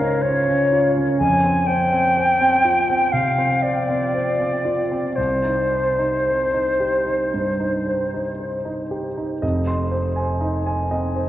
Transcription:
0.00 1.22 G#2 soft
0.00 0.48 C#4 soft
0.00 0.72 F4 soft
0.00 0.24 A#4 medium
0.00 0.24 C5 soft
0.22 0.63 C5 soft
0.22 0.92 C#5 medium
0.48 0.87 C#4 soft
0.72 1.11 F4 soft
0.97 1.20 C#4 soft
1.19 3.10 F2 soft
1.19 1.68 G#5 medium
1.44 1.82 C4 soft
1.66 2.06 C5 soft
1.66 3.14 G5 medium
1.92 2.31 C4 soft
2.17 2.55 C5 soft
2.41 2.79 C4 soft
2.65 3.04 F4 soft
2.90 3.29 C4 soft
3.12 3.53 C3 soft
3.12 3.64 F5 medium
3.38 3.78 C4 soft
3.62 4.04 C5 soft
3.62 5.17 D5 medium
3.89 4.29 C4 soft
4.15 4.55 C5 soft
4.40 4.81 C4 soft
4.65 5.07 F4 soft
4.92 5.18 C4 soft
5.16 7.30 C2 soft
5.16 8.38 C5 medium
5.44 5.88 D#4 soft
5.72 6.16 C5 soft
5.99 6.42 D#4 soft
6.27 6.70 C5 soft
6.54 6.96 D#4 soft
6.80 7.23 G4 soft
7.06 7.49 D#4 soft
7.34 7.76 G2 soft
7.60 8.02 D#4 soft
7.87 8.29 C5 soft
8.14 8.55 D#4 soft
8.40 8.81 C5 soft
8.65 9.07 D#4 soft
8.91 9.32 G4 soft
9.18 9.43 D#4 soft
9.42 11.29 F1 medium
9.42 9.82 D#5 soft
9.67 10.07 C6 soft
9.91 10.32 C5 soft
10.16 10.57 G#5 soft
10.41 11.21 D#4 soft
10.41 10.82 D#5 soft
10.66 11.06 G#5 soft
10.91 11.29 C4 soft
10.91 11.29 D#5 soft
11.16 11.29 C5 soft

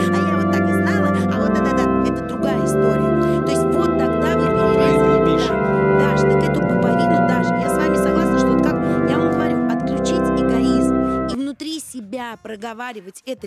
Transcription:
0.00 1.30 G2 soft
0.00 1.30 F3 medium
0.00 0.27 F4 medium
0.00 1.17 D5 medium
0.00 1.30 F5 medium
0.28 0.99 E4 medium
0.98 1.16 D4 medium
1.16 1.32 B3 medium
1.33 2.10 C2 soft
1.33 1.70 A3 medium
1.33 2.09 C4 medium
1.33 2.09 C5 medium
1.33 2.09 E5 medium
1.69 2.06 G3 medium
2.04 2.38 E3 medium
2.37 3.44 D2 soft
2.37 3.13 G3 medium
2.37 2.54 E4 medium
2.37 3.37 C5 medium
2.37 3.37 E5 medium
2.56 2.72 F4 medium
2.73 2.90 G4 medium
2.91 3.07 E4 medium
3.07 3.42 F4 medium
3.40 4.47 E2 medium
3.40 4.41 E3 medium
3.40 3.76 G4 medium
3.40 5.46 C5 medium
3.40 5.51 E5 medium
3.75 3.94 F4 medium
3.93 4.09 G4 medium
4.10 5.47 A4 medium
4.45 5.50 C2 medium
4.45 4.82 C3 medium
4.81 5.15 D3 medium
5.16 5.49 E3 medium
5.49 6.59 D2 medium
5.49 6.58 G3 medium
5.49 6.54 G4 medium
5.49 6.54 B4 medium
5.49 6.56 F5 medium
6.55 7.62 B1 medium
6.55 7.62 F3 medium
6.55 6.91 D4 medium
6.55 7.63 B4 medium
6.55 7.65 F5 medium
7.62 8.71 C2 medium
7.62 9.76 E3 medium
7.62 8.19 G3 medium
7.62 8.53 C5 medium
7.62 8.70 E5 medium
8.17 8.36 B3 medium
8.34 8.69 C4 medium
8.70 9.51 G1 medium
8.70 9.06 B3 medium
8.70 9.50 D5 soft
8.70 9.50 F5 soft
9.07 9.79 B3 medium
9.80 11.35 C2 soft
9.80 11.35 E3 medium
9.80 11.35 C4 medium
9.80 10.83 C5 soft
9.80 11.35 E5 soft
10.95 11.32 E5 soft
11.31 11.35 D5 soft

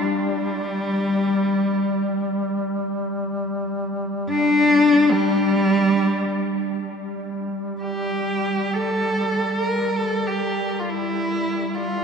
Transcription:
0.00 2.60 G3 medium
0.00 6.78 G3 soft
4.29 5.13 D4 loud
5.11 6.73 G3 medium
6.95 12.04 G3 soft
7.81 8.74 G4 medium
8.73 9.49 A4 medium
9.49 9.61 A4 medium
9.61 9.97 A#4 medium
9.96 10.28 A4 medium
10.27 10.81 G4 medium
10.79 10.91 F4 soft
10.89 11.76 E4 medium
11.75 12.04 F4 medium

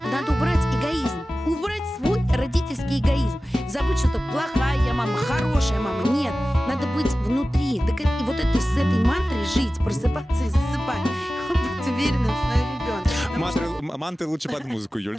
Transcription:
0.00 0.31 B2 medium
0.04 0.20 D4 medium
0.04 0.24 F#4 loud
0.04 closed hi-hat medium
0.22 1.47 A4 loud
0.30 0.51 B1 medium
0.30 0.45 B3 medium
0.30 kick medium
0.30 closed hi-hat medium
0.54 0.76 B1 medium
0.54 0.86 E4 medium
0.54 kick loud
0.54 closed hi-hat medium
0.54 shaker medium
0.80 snare soft
0.80 closed hi-hat medium
0.92 1.13 C#2 medium
1.04 1.20 F#4 medium
1.04 snare loud
1.04 closed hi-hat medium
1.29 1.50 C#2 medium
1.29 1.61 E4 medium
1.29 snare soft
1.29 closed hi-hat medium
1.54 snare soft
1.54 closed hi-hat medium
1.54 shaker medium
1.66 1.88 E2 medium
1.79 1.95 G#4 medium
1.79 closed hi-hat medium
2.03 2.35 B1 loud
2.03 2.20 F#4 medium
2.03 snare loud
2.03 closed hi-hat medium
2.03 shaker soft
2.29 2.45 E4 medium
2.29 kick medium
2.29 closed hi-hat medium
2.29 shaker soft
2.41 2.80 B2 medium
2.54 2.70 E4 medium
2.54 kick loud
2.54 closed hi-hat medium
2.78 3.00 B1 medium
2.78 2.95 C#4 medium
2.78 closed hi-hat medium
3.04 3.26 B1 loud
3.04 3.36 E4 medium
3.04 kick loud
3.04 closed hi-hat medium
3.04 shaker medium
3.30 closed hi-hat medium
3.42 3.63 B1 medium
3.54 3.70 F#4 medium
3.54 snare loud
3.54 closed hi-hat medium
3.79 4.00 B1 medium
3.79 4.11 E4 medium
3.79 4.06 F#4 medium
3.79 closed hi-hat medium
4.04 4.56 E4 medium
4.04 kick loud
4.04 closed hi-hat medium
4.04 shaker medium
4.17 4.38 C#3 medium
4.29 4.45 F#4 medium
4.29 snare soft
4.29 closed hi-hat medium
4.29 shaker soft
4.54 4.86 B1 medium
4.54 4.70 E4 medium
4.54 5.07 F#4 loud
4.54 snare loud
4.54 closed hi-hat medium
4.78 4.94 D4 medium
4.78 kick medium
4.78 closed hi-hat medium
4.78 shaker soft
4.92 5.31 B2 medium
5.04 5.20 D4 medium
5.04 5.24 G#4 loud
5.04 snare soft
5.04 shaker soft
5.22 5.55 B4 medium
5.22 mid tom medium
5.28 5.51 B1 medium
5.28 5.44 B3 medium
5.38 floor tom loud
5.54 5.75 B1 medium
5.54 6.05 A3 medium
5.54 5.70 C#4 medium
5.54 kick loud
5.54 crash loud
5.79 6.11 E4 medium
5.79 closed hi-hat medium
5.92 6.32 F#2 medium
6.04 6.54 C#4 loud
6.04 snare loud
6.04 closed hi-hat medium
6.29 6.51 B1 medium
6.29 6.45 D4 medium
6.29 closed hi-hat medium
6.54 6.79 C#4 medium
6.54 6.70 E4 medium
6.54 kick loud
6.54 closed hi-hat medium
6.68 6.99 F#2 medium
6.78 7.29 B3 medium
6.78 7.11 D4 medium
6.78 closed hi-hat medium
7.05 7.26 B1 medium
7.05 snare loud
7.05 closed hi-hat medium
7.30 7.46 E4 medium
7.30 snare soft
7.30 closed hi-hat medium
7.43 7.74 B2 medium
7.55 7.70 F#4 medium
7.55 kick medium
7.55 closed hi-hat medium
7.79 7.91 C#2 medium
7.79 7.95 E4 medium
7.79 snare soft
7.79 closed hi-hat medium
8.04 8.37 D2 medium
8.04 8.20 D4 medium
8.04 8.31 D4 medium
8.04 kick loud
8.04 closed hi-hat medium
8.30 8.58 E4 medium
8.30 8.61 E4 medium
8.30 closed hi-hat medium
8.42 8.80 A1 medium
8.54 8.79 F#4 medium
8.54 snare loud
8.54 closed hi-hat medium
8.80 9.01 F#2 medium
8.80 8.96 D4 medium
8.80 9.03 F#4 medium
8.80 closed hi-hat medium
9.05 9.21 E4 medium
9.05 9.29 F#4 medium
9.05 kick loud
9.05 closed hi-hat medium
9.18 9.49 D2 medium
9.28 9.62 D4 medium
9.28 9.79 E4 medium
9.28 snare soft
9.28 closed hi-hat medium
9.55 9.92 D2 loud
9.55 snare loud
9.55 closed hi-hat medium
9.80 9.96 E4 medium
9.80 kick medium
9.80 closed hi-hat medium
9.92 10.14 D3 medium
10.05 10.21 F#4 medium
10.05 kick loud
10.05 closed hi-hat medium
10.29 10.51 D2 loud
10.29 10.46 E4 medium
10.29 closed hi-hat medium
10.53 10.76 B1 medium
10.53 10.71 C#4 medium
10.53 11.05 D4 medium
10.53 kick loud
10.53 closed hi-hat medium
10.79 11.11 E4 medium
10.79 snare soft
10.79 closed hi-hat medium
10.93 11.30 F#2 medium
11.03 11.53 F#4 loud
11.03 snare loud
11.03 closed hi-hat medium
11.30 11.51 B1 medium
11.30 11.46 D4 medium
11.30 closed hi-hat medium
11.54 11.71 E4 medium
11.54 11.81 F#4 loud
11.54 kick medium
11.54 closed hi-hat medium
11.67 11.99 F#2 medium
11.80 12.28 B3 medium
11.80 12.12 D4 medium
11.80 closed hi-hat medium
12.05 12.26 B1 medium
12.05 snare loud
12.05 closed hi-hat medium
12.28 12.76 D4 loud
12.28 12.46 E4 medium
12.28 closed hi-hat medium
12.43 12.75 B2 medium
12.55 12.72 F#4 medium
12.55 kick loud
12.55 closed hi-hat medium
12.80 12.91 C#2 medium
12.80 13.03 D4 medium
12.80 12.96 E4 medium
12.80 closed hi-hat medium
13.05 13.37 D2 loud
13.05 13.58 B3 medium
13.05 13.21 D4 loud
13.05 kick loud
13.05 closed hi-hat medium
13.30 13.62 E4 medium
13.30 snare soft
13.30 closed hi-hat medium
13.43 13.80 A1 medium
13.56 13.80 D4 medium
13.56 snare loud
13.56 closed hi-hat medium

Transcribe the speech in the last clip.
Надо убрать эгоизм. Убрать свой родительский эгоизм. Забыть, что это плохая я мама, хорошая мама. Нет. Надо быть внутри. Так это- и вот этой, с этой мантрой жить, просыпаться и засыпать. Быть уверенным в своем ребенке. Матры- что м- манты лучше под музыку, Юль.